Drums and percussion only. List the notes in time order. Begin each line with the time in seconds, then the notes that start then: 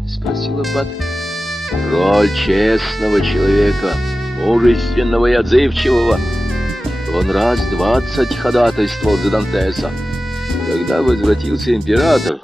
6.11 kick, closed hi-hat, maracas
6.33 closed hi-hat, maracas
6.49 closed hi-hat, maracas
6.69 closed hi-hat, high conga, maracas
6.84 snare, closed hi-hat, maracas
7.05 closed hi-hat, maracas
7.21 kick, closed hi-hat, high conga, low conga, maracas
7.41 closed hi-hat, maracas
7.57 kick, closed hi-hat, maracas
7.79 closed hi-hat, maracas
7.94 kick, closed hi-hat, low conga, maracas
8.15 closed hi-hat, high conga, maracas
8.31 snare, closed hi-hat, maracas
8.51 closed hi-hat, maracas
8.66 closed hi-hat, low conga, maracas
8.87 closed hi-hat, maracas
9.03 kick, closed hi-hat, maracas
9.24 closed hi-hat, maracas
9.40 closed hi-hat, maracas
9.61 kick, closed hi-hat, high conga, maracas
9.76 snare, closed hi-hat, maracas
9.97 closed hi-hat, maracas
10.13 closed hi-hat, high conga, low conga, maracas
10.33 closed hi-hat, maracas
10.49 closed hi-hat, maracas
10.71 closed hi-hat, maracas
10.87 closed hi-hat, low conga, maracas
11.08 kick, closed hi-hat, high conga, maracas
11.24 snare, closed hi-hat, maracas
11.44 closed hi-hat, maracas
11.59 closed hi-hat, low conga, maracas
11.81 closed hi-hat, maracas
11.96 kick, closed hi-hat, maracas
12.17 closed hi-hat, maracas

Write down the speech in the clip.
спросил Аббат.— Роль честного человека, мужественного и отзывчивого. Он раз двадцать ходатайствовал за Дантеса. Когда возвратился император,